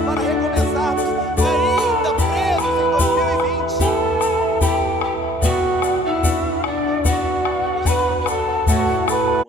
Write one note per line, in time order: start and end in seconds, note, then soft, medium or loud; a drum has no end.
0.00 2.15 D3 medium
0.00 0.55 A3 medium
0.00 0.55 D4 soft
0.00 0.18 E4 medium
0.00 0.55 F#4 medium
0.00 0.15 A4 medium
0.00 0.16 D5 medium
0.00 0.17 E5 medium
0.00 0.16 F#5 medium
0.16 0.61 D4 medium
0.16 0.36 A4 medium
0.16 0.37 D5 medium
0.16 0.60 D5 medium
0.16 0.35 F#5 medium
0.16 bombo rim medium
0.36 0.55 D5 soft
0.36 0.55 F#5 medium
0.56 1.35 A3 soft
0.56 1.35 D4 soft
0.56 1.35 F#4 medium
0.56 0.95 A4 medium
0.56 0.96 D5 medium
0.56 0.97 F#5 medium
0.56 1.38 F#5 loud
0.56 bombo low medium
0.56 shaker medium
0.60 1.10 F#4 medium
0.96 1.17 A4 medium
0.96 1.17 D5 medium
0.96 1.17 F#5 medium
0.96 shaker medium
1.18 1.36 D5 soft
1.18 1.37 F#5 medium
1.37 2.16 A3 soft
1.37 2.16 D4 soft
1.37 2.16 F#4 medium
1.37 1.76 A4 medium
1.37 1.76 D5 medium
1.37 1.78 F#5 medium
1.37 1.82 B5 loud
1.37 bombo low medium
1.37 shaker medium
1.41 1.82 B4 medium
1.77 1.98 A4 medium
1.77 2.19 A4 medium
1.77 1.98 D5 medium
1.77 1.97 F#5 medium
1.77 2.20 A5 loud
1.77 bombo rim medium
1.77 shaker medium
1.98 2.18 D5 soft
1.98 2.18 F#5 medium
2.17 5.39 E3 medium
2.17 2.58 E4 medium
2.17 2.58 G4 medium
2.17 2.64 G4 medium
2.17 2.58 E5 medium
2.17 2.57 G5 medium
2.17 2.62 G5 loud
2.17 2.59 B5 medium
2.17 bombo low medium
2.17 shaker medium
2.58 2.79 E4 medium
2.58 3.55 B4 medium
2.58 2.78 E5 medium
2.58 2.79 G5 medium
2.58 2.77 B5 medium
2.58 3.55 B5 loud
2.58 bombo rim medium
2.58 shaker medium
2.79 2.98 E4 soft
2.79 2.99 E5 medium
2.79 2.99 B5 medium
2.99 3.78 B3 medium
2.99 3.40 E4 medium
2.99 3.79 E4 soft
2.99 3.40 G4 medium
2.99 3.79 G4 medium
2.99 3.40 E5 medium
2.99 3.38 G5 medium
2.99 3.40 B5 medium
2.99 bombo low medium
2.99 shaker loud
3.40 3.59 E4 medium
3.40 3.59 E5 medium
3.40 3.60 G5 soft
3.40 3.58 B5 medium
3.40 bombo rim medium
3.59 3.80 E4 soft
3.59 3.80 E5 soft
3.59 3.80 B5 soft
3.79 4.59 B3 medium
3.79 4.59 E4 soft
3.79 4.21 E4 medium
3.79 4.21 G4 medium
3.79 4.59 G4 medium
3.79 4.59 A4 medium
3.79 4.22 E5 medium
3.79 4.20 G5 medium
3.79 4.58 A5 loud
3.79 4.22 B5 medium
3.79 bombo low medium
3.79 shaker loud
4.21 4.41 E4 medium
4.21 4.40 E5 medium
4.21 4.41 G5 medium
4.21 4.39 B5 medium
4.21 bombo rim medium
4.21 shaker medium
4.41 4.61 E4 soft
4.41 4.61 E5 medium
4.41 4.61 B5 medium
4.61 5.40 B3 medium
4.61 5.40 E4 soft
4.61 5.00 E4 medium
4.61 5.02 G4 medium
4.61 5.41 G4 medium
4.61 5.01 G4 medium
4.61 5.01 E5 medium
4.61 4.99 G5 medium
4.61 5.00 G5 loud
4.61 5.01 B5 medium
4.61 bombo low medium
4.61 shaker loud
5.00 5.22 E4 medium
5.00 5.13 G4 medium
5.00 5.21 E5 medium
5.00 5.22 G5 medium
5.00 5.13 G5 medium
5.00 5.21 B5 medium
5.00 bombo rim medium
5.22 5.41 E4 soft
5.22 5.43 E5 medium
5.22 5.43 B5 medium
5.41 8.64 B2 medium
5.41 6.00 F#4 medium
5.41 5.82 B4 medium
5.41 5.83 D5 medium
5.41 5.83 F#5 loud
5.41 6.01 F#5 loud
5.41 bombo low medium
5.41 shaker loud
5.82 6.04 B4 medium
5.82 6.04 D5 medium
5.82 6.03 F#5 medium
5.82 bombo rim medium
5.82 shaker medium
6.04 6.61 E4 medium
6.04 6.22 D5 soft
6.04 6.62 E5 medium
6.04 6.23 F#5 medium
6.23 7.03 B3 medium
6.23 7.03 D4 medium
6.23 7.03 F#4 medium
6.23 6.62 B4 medium
6.23 6.62 D5 medium
6.23 6.63 F#5 medium
6.23 bombo low medium
6.23 shaker loud
6.63 7.03 D4 medium
6.63 6.84 B4 medium
6.63 6.84 D5 medium
6.63 7.03 D5 medium
6.63 6.82 F#5 medium
6.63 bombo rim medium
6.83 7.04 D5 soft
6.83 7.04 F#5 medium
7.04 7.84 B3 soft
7.04 7.84 D4 soft
7.04 7.84 F#4 medium
7.04 7.89 F#4 medium
7.04 7.43 B4 medium
7.04 7.44 D5 medium
7.04 7.44 F#5 medium
7.04 7.89 F#5 medium
7.04 bombo low medium
7.04 shaker loud
7.44 7.65 B4 medium
7.44 7.65 D5 medium
7.44 7.64 F#5 medium
7.44 bombo rim medium
7.65 7.84 D5 medium
7.65 7.85 F#5 medium
7.85 8.65 B3 medium
7.85 8.65 D4 soft
7.85 8.65 F#4 soft
7.85 8.25 B4 medium
7.85 8.21 B4 medium
7.85 8.25 D5 medium
7.85 8.26 F#5 medium
7.85 8.19 B5 loud
7.85 bombo low medium
7.85 shaker loud
8.20 8.31 B4 medium
8.20 8.30 B5 medium
8.26 8.69 A4 medium
8.26 8.47 B4 medium
8.26 8.47 D5 medium
8.26 8.47 F#5 medium
8.26 8.68 A5 medium
8.26 bombo rim medium
8.26 shaker medium
8.48 8.68 D5 soft
8.48 8.68 F#5 medium
8.67 9.44 A2 medium
8.67 9.07 E4 medium
8.67 9.06 F#4 medium
8.67 9.07 A4 medium
8.67 9.08 C#5 medium
8.67 9.07 E5 medium
8.67 9.06 F#5 loud
8.67 9.08 A5 medium
8.67 bombo low medium
8.67 shaker loud
9.08 9.28 E4 medium
9.08 9.27 A4 medium
9.08 9.44 B4 medium
9.08 9.28 E5 medium
9.08 9.26 A5 medium
9.08 9.44 B5 loud
9.08 bombo rim medium
9.08 shaker medium
9.28 9.44 E4 soft
9.28 9.44 A4 soft
9.28 9.44 A5 medium